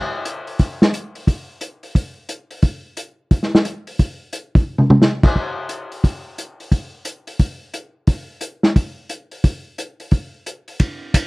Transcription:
0.25 closed hi-hat medium
0.47 open hi-hat soft
0.59 kick soft
0.59 open hi-hat soft
0.82 snare soft
0.94 closed hi-hat soft
1.15 open hi-hat soft
1.27 kick soft
1.27 open hi-hat soft
1.61 closed hi-hat soft
1.83 open hi-hat soft
1.95 kick soft
1.95 open hi-hat soft
2.29 closed hi-hat soft
2.51 open hi-hat soft
2.62 kick soft
2.62 open hi-hat soft
2.97 closed hi-hat soft
3.31 kick soft
3.31 open hi-hat soft
3.43 snare soft
3.55 snare soft
3.65 closed hi-hat soft
3.87 open hi-hat soft
3.99 kick soft
3.99 open hi-hat soft
4.33 closed hi-hat medium
4.55 kick medium
4.55 open hi-hat soft
4.78 mid tom medium
4.90 mid tom medium
5.02 snare soft
5.23 kick medium
5.23 crash medium
5.36 kick soft
5.69 closed hi-hat soft
5.92 open hi-hat soft
6.04 kick soft
6.04 open hi-hat soft
6.38 closed hi-hat soft
6.60 open hi-hat soft
6.72 kick soft
6.72 open hi-hat soft
7.05 closed hi-hat soft
7.27 open hi-hat soft
7.39 kick soft
7.39 open hi-hat soft
7.74 closed hi-hat soft
8.07 kick soft
8.07 open hi-hat soft
8.41 closed hi-hat medium
8.63 snare soft
8.76 kick soft
8.76 open hi-hat soft
9.09 closed hi-hat soft
9.31 open hi-hat soft
9.44 kick soft
9.44 open hi-hat soft
9.78 closed hi-hat soft
10.00 open hi-hat soft
10.11 kick soft
10.11 open hi-hat soft
10.46 closed hi-hat soft
10.68 open hi-hat soft
10.80 kick soft
10.80 ride medium
11.14 kick soft
11.14 hi-hat pedal medium
11.14 ride medium

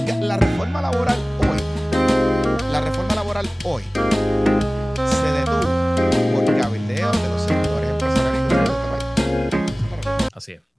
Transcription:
0.00 0.38 E4 medium
0.05 0.55 A#2 medium
0.05 snare soft
0.05 hi-hat pedal soft
0.41 0.56 F3 medium
0.41 0.56 C4 medium
0.41 0.56 D#4 medium
0.41 0.56 G#4 medium
0.41 kick medium
0.41 crash medium
0.57 1.06 F2 medium
0.57 kick soft
0.92 1.11 A#3 medium
0.92 ride soft
1.08 1.57 C#2 medium
1.08 1.94 G#3 medium
1.08 kick soft
1.08 snare medium
1.08 hi-hat pedal medium
1.08 ride medium
1.42 1.57 D#3 medium
1.42 1.57 G#3 medium
1.42 1.57 C4 medium
1.42 kick soft
1.42 ride soft
1.58 2.07 D#2 medium
1.58 kick soft
1.58 ride medium
1.75 snare soft
1.92 2.56 G#3 medium
1.92 2.56 C4 medium
1.92 2.41 C4 loud
1.92 2.56 D#4 medium
1.92 2.56 F4 medium
1.92 2.56 G4 medium
1.92 snare soft
1.92 ride soft
2.08 2.58 C2 medium
2.08 kick soft
2.08 snare medium
2.08 hi-hat pedal soft
2.08 ride medium
2.43 2.63 A#3 medium
2.43 ride soft
2.59 3.08 G#1 medium
2.59 3.11 C4 medium
2.59 kick soft
2.59 ride medium
2.94 ride soft
3.09 3.59 F1 medium
3.09 kick soft
3.09 snare medium
3.09 hi-hat pedal medium
3.09 ride medium
3.27 snare soft
3.44 snare soft
3.44 ride soft
3.60 4.10 G1 medium
3.60 kick soft
3.60 ride medium
3.95 4.59 G#3 medium
3.95 4.16 A#3 medium
3.95 4.59 C4 medium
3.95 4.59 D#4 medium
3.95 4.59 F4 medium
3.95 4.59 G4 medium
3.95 ride soft
4.11 4.60 G#1 medium
4.11 4.97 G#3 medium
4.11 kick soft
4.11 snare medium
4.11 hi-hat pedal medium
4.11 ride medium
4.46 4.60 D#3 medium
4.46 4.61 G#3 medium
4.46 4.61 C4 medium
4.46 ride soft
4.61 5.11 C2 medium
4.61 kick soft
4.61 ride soft
4.96 5.44 C4 medium
4.96 ride soft
5.11 5.61 D#2 medium
5.11 kick soft
5.11 snare medium
5.11 hi-hat pedal soft
5.11 ride medium
5.46 5.67 A#3 medium
5.46 ride soft
5.62 6.12 F2 medium
5.62 6.15 C4 medium
5.62 kick soft
5.62 ride medium
5.97 6.61 G#3 medium
5.97 6.61 C4 medium
5.97 6.61 D#4 medium
5.97 6.61 F4 medium
5.97 6.62 G4 medium
5.97 ride soft
6.12 6.45 A#2 medium
6.12 kick soft
6.12 snare medium
6.12 hi-hat pedal soft
6.12 ride medium
6.46 6.56 A#2 soft
6.46 6.63 D#3 medium
6.46 6.63 G#3 medium
6.46 6.63 C4 medium
6.46 ride soft
6.62 7.13 G#2 medium
6.62 kick soft
6.62 ride medium
6.97 ride soft
7.01 7.19 A#3 medium
7.13 7.64 F2 medium
7.13 kick soft
7.13 snare medium
7.13 hi-hat pedal medium
7.13 ride medium
7.17 8.01 G#3 medium
7.48 7.64 D#3 medium
7.48 7.65 G#3 medium
7.48 7.65 C4 medium
7.48 ride soft
7.64 8.14 D#2 medium
7.64 kick soft
7.64 ride medium
8.00 8.54 C4 medium
8.00 ride soft
8.15 8.65 C2 medium
8.15 kick soft
8.15 snare medium
8.15 hi-hat pedal medium
8.15 ride medium
8.33 snare soft
8.48 8.65 F3 medium
8.48 8.66 G#3 medium
8.48 8.65 A#3 medium
8.48 8.66 C4 medium
8.48 8.66 C#4 medium
8.48 8.66 F4 medium
8.48 snare soft
8.48 ride soft
8.52 8.71 A#3 medium
8.52 8.66 G#4 medium
8.66 9.16 A#1 medium
8.66 9.19 C#4 medium
8.66 kick soft
8.66 ride medium
9.00 ride soft
9.17 9.50 C#2 medium
9.17 9.49 A#3 soft
9.17 9.49 C4 soft
9.17 9.49 C#4 soft
9.17 9.49 F4 soft
9.17 9.49 G#4 medium
9.17 kick soft
9.17 snare medium
9.17 hi-hat pedal medium
9.17 ride medium
9.51 9.60 C#2 soft
9.51 9.67 F3 medium
9.51 9.67 G#3 medium
9.51 9.68 C#4 medium
9.51 ride soft
9.67 10.17 G#1 medium
9.67 kick soft
9.67 ride medium
10.02 10.23 C#4 medium
10.02 ride soft
10.19 10.29 A#1 medium
10.19 10.29 C4 medium
10.19 kick soft
10.19 snare medium
10.19 hi-hat pedal soft
10.19 ride medium

